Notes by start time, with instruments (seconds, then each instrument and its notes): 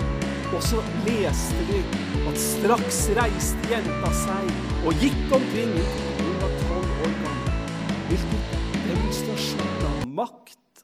Already playing: clean electric guitar C#5
0.00 picked electric bass C#2, overdriven electric guitar C#3 G#3 C#4 E4, kick, ride
0.22 picked electric bass C#2, overdriven electric guitar C#3 G#3 C#4 E4, snare, ride
0.43 picked electric bass G#1, overdriven electric guitar C#3 G#3 C#4 E4, clean electric guitar C#5, ride
0.64 picked electric bass A1, overdriven electric guitar A2 E3 A3 C#4 E4, clean electric guitar E5, kick, ride
0.86 picked electric bass A1, overdriven electric guitar A2 E3 A3 C#4 E4, snare, ride
1.07 picked electric bass F#1, overdriven electric guitar A2 E3 A3 C#4 E4, snare, ride
1.29 picked electric bass E2, overdriven electric guitar A2 E3 A3 C#4 E4, kick, ride
1.50 overdriven electric guitar A2 E3 A3 C#4 E4, picked electric bass A2, kick, ride
1.71 picked electric bass A1, overdriven electric guitar A2 E3 A3 C#4 E4, kick, ride
1.92 picked electric bass F#2, overdriven electric guitar A2 E3 A3 C#4 E4, snare, ride
2.13 picked electric bass D2, overdriven electric guitar D3 A3 D4 F#4, clean electric guitar A4, kick, ride
2.34 picked electric bass D2, overdriven electric guitar D3 A3 D4 F#4, ride
2.56 picked electric bass D2, overdriven electric guitar D3 A3 D4 F#4, ride
2.77 picked electric bass F#2, overdriven electric guitar D3 A3 D4 F#4, clean electric guitar B4, snare, ride
2.99 overdriven electric guitar D3 A3 D4 F#4, picked electric bass D3, clean electric guitar A4, kick, ride
3.20 picked electric bass D2, overdriven electric guitar D3 A3 D4 F#4, clean electric guitar E5, kick, ride
3.41 picked electric bass D2, overdriven electric guitar D3 A3 D4 F#4, kick, ride
3.63 picked electric bass D2, overdriven electric guitar D3 A3 D4 F#4, snare, ride
3.84 picked electric bass B1, overdriven electric guitar D3 A3 D4 F#4, clean electric guitar D5, ride
4.05 picked electric bass D2, overdriven electric guitar D3 A3 D4 F#4, clean electric guitar D5, kick, ride
4.27 picked electric bass D2, overdriven electric guitar D3 A3 D4 F#4, snare, ride
4.48 picked electric bass B1, overdriven electric guitar D3 A3 D4 F#4, snare, ride
4.69 picked electric bass A2, overdriven electric guitar D3 A3 D4 F#4, kick, ride
4.91 overdriven electric guitar D3 A3 D4 F#4, picked electric bass D3, kick, ride
5.12 picked electric bass D2, overdriven electric guitar D3 A3 D4 F#4, kick, ride
5.33 picked electric bass B2, overdriven electric guitar D3 A3 D4 F#4, snare, ride
5.54 picked electric bass A2, overdriven electric guitar D3 A3 D4 F#4, clean electric guitar B4, ride
5.75 picked electric bass C#2, overdriven electric guitar C#3 G#3 C#4 E4, kick, crash
5.96 picked electric bass C#2, overdriven electric guitar C#3 G#3 C#4 E4, ride
6.09 snare
6.18 picked electric bass E2, overdriven electric guitar C#3 G#3 C#4 E4, clean electric guitar C#5, snare, ride
6.40 overdriven electric guitar C#3 G#3 C#4 E4, picked electric bass C#3, clean electric guitar B4, kick, ride
6.61 picked electric bass C#2, overdriven electric guitar C#3 G#3 C#4 E4, clean electric guitar C#5, kick, ride
6.82 picked electric bass C#2, overdriven electric guitar C#3 G#3 C#4 E4, kick, ride
7.04 picked electric bass C#2, overdriven electric guitar C#3 G#3 C#4 E4, snare, ride
7.25 picked electric bass B1, overdriven electric guitar C#3 G#3 C#4 E4, clean electric guitar C#5, ride
7.46 picked electric bass A1, overdriven electric guitar A2 E3 A3 C#4 E4, clean electric guitar E5, kick, ride
7.67 picked electric bass A1, overdriven electric guitar A2 E3 A3 C#4 E4, ride
7.79 snare
7.88 picked electric bass F#1, overdriven electric guitar A2 E3 A3 C#4 E4, snare, ride
8.09 picked electric bass E2, overdriven electric guitar A2 E3 A3 C#4 E4, kick, ride
8.31 overdriven electric guitar A2 E3 A3 C#4 E4, picked electric bass A2, kick, ride
8.52 picked electric bass A1, overdriven electric guitar A2 E3 A3 C#4 E4, kick, ride
8.73 picked electric bass E2, overdriven electric guitar A2 E3 A3 C#4 E4, snare, ride
8.95 picked electric bass D2, overdriven electric guitar D3 A3 D4 F#4, clean electric guitar B4, kick, ride
9.15 picked electric bass D2, overdriven electric guitar D3 A3 D4 F#4, ride
9.37 picked electric bass D2, overdriven electric guitar D3 A3 D4 F#4, ride
9.58 picked electric bass F#2, overdriven electric guitar D3 A3 D4 F#4, clean electric guitar C#5, snare, ride
9.79 overdriven electric guitar D3 A3 D4 F#4, picked electric bass D3, kick, ride
10.01 overdriven electric guitar D3